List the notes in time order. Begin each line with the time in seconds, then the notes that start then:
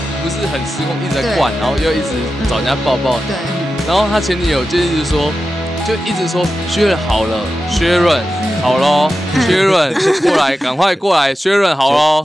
Already playing: C#2 C#3 G#3 C#4 E4 G#4 C#5 B5
0.10 C#3 G#3 C#4 E4 G#4 E5
0.42 C#3 G#3 C#4 E4 G#4 G#5, tambourine, crash
0.63 tambourine
0.77 C#3 G#3 C#4 E4 G#4 F#5
0.81 tambourine
0.95 C#4 E4, muted overdriven electric guitar stroke
1.00 G#3
1.10 C#2 C#3 G#3 C#4 E4 E5, snare, crash
1.27 C#4 E4 G#4, tambourine
1.32 G#3
1.44 C#3 G#3 C#4 E4 G#4 D#5, tambourine
1.61 C#4 E4, muted overdriven electric guitar stroke, snare, tambourine
1.65 G#3
1.77 C#3 G#3 C#4 E4 G#4 C#5, kick, tambourine, crash
1.96 tambourine
2.10 C#2 C#3 G#3 C#4 E4 G#4 B4, tambourine
2.27 C#4 E4 G#4, tambourine
2.31 G#3
2.43 C#2 C#3 G#3 C#4 E4 G#4 B4, kick, crash
2.62 G#3 C#4 E4
2.76 C#3 G#3 C#4 E4 G#4 C#5
3.11 C#3 G#3 C#4 E4 G#4 E5, tambourine, crash
3.29 tambourine
3.45 C#3 G#3 C#4 E4 G#4, tambourine
3.61 G#3 C#4 E4, muted overdriven electric guitar stroke
3.77 C#2 C#3 G#3 C#4 E4, snare, crash
3.94 C#4 E4 G#4, tambourine
3.98 G#3
4.10 C#3 G#3 C#4 E4 G#4, tambourine
4.26 C#4 E4, muted overdriven electric guitar stroke, tambourine
4.31 G#3
4.41 C#3 G#3 C#4 E4 G#4, kick, crash
4.46 tambourine
4.64 tambourine
4.76 C#2 C#3 G#3 C#4 E4 G#4
4.80 G#3 E4, tambourine
4.92 C#4 E4 G#4
4.98 G#3, tambourine
5.09 E2 E3 G#3 B3 E4 G#4 B4, kick, crash
5.14 G#3 B3 E4
5.29 G#3 B3 E4
5.42 E3 G#3 B3 E4 G#4 E5
5.46 G#3 B3
5.76 E3 G#3 B3 E4 G#4 G#5, tambourine, crash
6.09 E3 G#3 B3 E4 G#4, tambourine
6.14 F#5
6.25 B3 E4, muted overdriven electric guitar stroke
6.30 G#3
6.43 E2 E3 G#3 B3 E4, snare, crash
6.48 E5
6.58 B3 E4 G#4, tambourine
6.64 G#3
6.76 E3 G#3 B3 E4 G#4, tambourine
6.81 B3 E4 D#5
6.92 B3 E4, muted overdriven electric guitar stroke, tambourine
6.97 G#3
7.09 E3 G#3 B3 E4 G#4, kick, tambourine, crash
7.15 C#5
7.28 tambourine
7.41 E2 E3 G#3 B3 E4 G#4
7.46 F#5, tambourine
7.60 G#3 B3 E4 G#4, tambourine
7.76 F#2 C#3 F#3 A3 C#4 F#4 A4 C#5 A5, kick, tambourine, crash
7.80 F#4 E5
7.94 A3 C#4 F#4
8.09 F#3 A3 C#4 F#4 A4
8.16 F#5
8.43 F#2 C#3 F#3 A3 C#4 F#4 A4, tambourine, crash
8.47 E5
8.61 tambourine
8.76 F#3 A3 C#4 F#4 A4, tambourine
8.93 A3 C#4 F#4, muted overdriven electric guitar stroke
9.09 F#2 F#3 A3 C#4 F#4, snare, tambourine, crash
9.26 F#3 A3 C#4 F#4 A4, tambourine
9.43 F#3 A3 C#4 F#4 A4, tambourine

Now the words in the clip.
不是很失控，一直在灌，然后又嗯一直找人家抱抱什么。嗯然后他前女友就一直说，就一直说薛润好了，薛润嗯好喽，薛润 过来，赶快过来，薛润好喽。